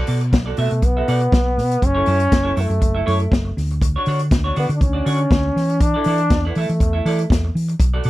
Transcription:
0.07 fingered electric bass B2, clean electric guitar F#4 A4 D5, open hi-hat
0.21 muted clean electric guitar stroke, closed hi-hat
0.31 fingered electric bass B1, muted clean electric guitar stroke, kick, snare, closed hi-hat
0.46 clean electric guitar F#4 A4 D5
0.57 fingered electric bass B2, trombone A3, clean electric guitar F#4 A4 E5, open hi-hat
0.70 fingered electric bass B2, muted clean electric guitar stroke, closed hi-hat
0.82 fingered electric bass B1, trombone B3, muted clean electric guitar stroke, kick, closed hi-hat
0.97 clean electric guitar F#4 A4 E5
1.08 fingered electric bass B2, clean electric guitar F#4 A4 D5, open hi-hat
1.20 muted clean electric guitar stroke, closed hi-hat
1.32 fingered electric bass B1, muted clean electric guitar stroke, kick, snare, closed hi-hat
1.47 muted clean electric guitar stroke
1.57 fingered electric bass B2, snare, open hi-hat
1.71 muted clean electric guitar stroke, closed hi-hat
1.82 fingered electric bass F#1, trombone C#4, muted clean electric guitar stroke, kick, closed hi-hat
1.95 clean electric guitar E4 A4 C#5
2.06 fingered electric bass F#2, clean electric guitar E4 A4 C#5, open hi-hat
2.20 muted clean electric guitar stroke, closed hi-hat
2.31 fingered electric bass F#1, muted clean electric guitar stroke, kick, snare, closed hi-hat
2.44 clean electric guitar E4 A4 C#5
2.56 fingered electric bass F#2, clean electric guitar E4 A4 E5, open hi-hat
2.61 trombone A3
2.69 fingered electric bass F#2, muted clean electric guitar stroke, closed hi-hat
2.80 fingered electric bass F#1, muted clean electric guitar stroke, kick, closed hi-hat
2.95 clean electric guitar E4 A4 E5
3.06 fingered electric bass F#2, clean electric guitar E4 A4 C#5, open hi-hat
3.20 muted clean electric guitar stroke, closed hi-hat
3.31 fingered electric bass F#1, muted clean electric guitar stroke, kick, snare, closed hi-hat
3.45 muted clean electric guitar stroke
3.57 fingered electric bass D2, snare, open hi-hat
3.70 muted clean electric guitar stroke, closed hi-hat
3.82 muted clean electric guitar stroke, kick, closed hi-hat
3.96 clean electric guitar D4 F#4 C#5
4.06 fingered electric bass D3, clean electric guitar D4 F#4 C#5, open hi-hat
4.19 closed hi-hat
4.31 fingered electric bass D2, muted clean electric guitar stroke, kick, snare, closed hi-hat
4.44 clean electric guitar D4 F#4 C#5
4.55 fingered electric bass D3, clean electric guitar D4 F#4 D5, open hi-hat
4.59 trombone B3
4.69 fingered electric bass D3, muted clean electric guitar stroke, closed hi-hat
4.75 trombone D4
4.80 fingered electric bass D2, trombone C#4, muted clean electric guitar stroke, kick, closed hi-hat
4.93 clean electric guitar D4 F#4 D5
5.05 fingered electric bass D3, clean electric guitar D4 F#4 C#5, open hi-hat
5.18 muted clean electric guitar stroke, closed hi-hat
5.31 fingered electric bass D2, muted clean electric guitar stroke, kick, snare, closed hi-hat
5.45 muted clean electric guitar stroke
5.56 fingered electric bass E3, snare, open hi-hat
5.70 muted clean electric guitar stroke, closed hi-hat
5.80 trombone D4, muted clean electric guitar stroke, kick, closed hi-hat
5.94 clean electric guitar E4 A4 D5
6.04 fingered electric bass E3, clean electric guitar E4 A4 D5, open hi-hat
6.18 muted clean electric guitar stroke, closed hi-hat
6.30 fingered electric bass E2, muted clean electric guitar stroke, kick, snare, closed hi-hat
6.45 clean electric guitar E4 A4 D5
6.49 trombone B3
6.55 fingered electric bass E3, trombone A3, clean electric guitar E4 A4 E5, open hi-hat
6.69 fingered electric bass E3, muted clean electric guitar stroke, closed hi-hat
6.80 fingered electric bass E2, muted clean electric guitar stroke, kick, closed hi-hat
6.93 clean electric guitar E4 A4 E5
7.05 fingered electric bass E3, clean electric guitar E4 A4 D5, open hi-hat
7.19 muted clean electric guitar stroke, closed hi-hat
7.30 fingered electric bass E2, muted clean electric guitar stroke, kick, snare, closed hi-hat
7.45 muted clean electric guitar stroke
7.55 fingered electric bass E3, open hi-hat
7.68 muted clean electric guitar stroke, closed hi-hat
7.80 fingered electric bass B1, muted clean electric guitar stroke, kick, closed hi-hat
7.94 clean electric guitar F#4 A4 D5
8.03 fingered electric bass B2, clean electric guitar F#4 A4, open hi-hat

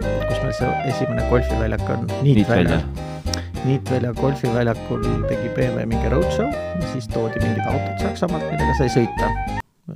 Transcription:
0.01 upright bass G#1, steel-string acoustic guitar D#3 G3 C4 D#4 G#4, clarinet C5
0.20 clarinet D#5
0.30 steel-string acoustic guitar D#3 G3 C4 D#4 G#4
0.59 upright bass D#2, steel-string acoustic guitar D#3 G3 C4 D#4 G#4, clarinet G5
0.80 clarinet F5
0.89 steel-string acoustic guitar D#3 G3 C4 D#4 G#4, clarinet D#5
1.11 clarinet E5
1.18 upright bass C2, steel-string acoustic guitar C3 G3 A#3 E4 G4
1.49 steel-string acoustic guitar C3 G3 A#3 E4 G4
1.77 upright bass G2, steel-string acoustic guitar C3 G3 A#3 E4 G4
2.08 steel-string acoustic guitar C3 G3 A#3 E4 G4
2.36 upright bass F2, steel-string acoustic guitar F3 C4 D#4 G#4
2.66 upright bass C#2, steel-string acoustic guitar F3 C4 D#4 G#4
2.96 upright bass D#2, steel-string acoustic guitar F3 C4 D#4 G#4
3.25 upright bass F2, steel-string acoustic guitar F3 C4 D#4 G#4
3.54 upright bass G2, steel-string acoustic guitar C#3 F3 A#3 F4 G4
3.86 steel-string acoustic guitar C#3 F3 A#3 F4 G4
4.13 upright bass C2, steel-string acoustic guitar C3 G3 A#3 E4 G4
4.45 steel-string acoustic guitar C3 G3 A#3 E4 G4
4.72 upright bass F1, steel-string acoustic guitar F3 C4 D#4 G#4
4.95 clarinet G#4
5.02 upright bass G1, steel-string acoustic guitar F3 C4 D#4 G#4
5.23 clarinet C#5
5.32 upright bass G#1, steel-string acoustic guitar F3 C4 D#4 G#4, clarinet C5
5.61 upright bass A#1, steel-string acoustic guitar F3 C4 D#4 G#4
5.91 upright bass C2, steel-string acoustic guitar C3 G3 A#3 D#4 G4
6.12 clarinet C5
6.21 upright bass D#2, steel-string acoustic guitar C3 G3 A#3 D#4 G4
6.41 clarinet F5
6.50 upright bass F2, steel-string acoustic guitar F3 C4 D#4 A4, clarinet D#5
6.80 upright bass A2, steel-string acoustic guitar F3 C4 D#4 A4
7.09 upright bass A#2, steel-string acoustic guitar D3 F3 A#3 D4 G4
7.30 clarinet D5
7.39 upright bass G#2, steel-string acoustic guitar D3 F3 A#3 D4 G4
7.59 clarinet G5
7.69 upright bass G2, steel-string acoustic guitar D3 F3 A#3 D4 G4, clarinet F5
7.99 upright bass F2, steel-string acoustic guitar D3 F3 A#3 D4 G4
8.28 upright bass D#2, steel-string acoustic guitar D#3 A#3 C#4 G4 A#4
8.41 clarinet C#5
8.50 clarinet F5
8.58 upright bass C#2, steel-string acoustic guitar D#3 A#3 C#4 G4 A#4, clarinet A#5
8.77 clarinet G#5
8.88 upright bass A#1, steel-string acoustic guitar D#3 A#3 C#4 G4 A#4, clarinet G5
9.05 clarinet G#5
9.17 upright bass G1, steel-string acoustic guitar D#3 A#3 C#4 G4 A#4, clarinet A#5
9.35 clarinet G5
9.47 upright bass G#1, steel-string acoustic guitar G#3 C4 F4 G#4, clarinet G#5

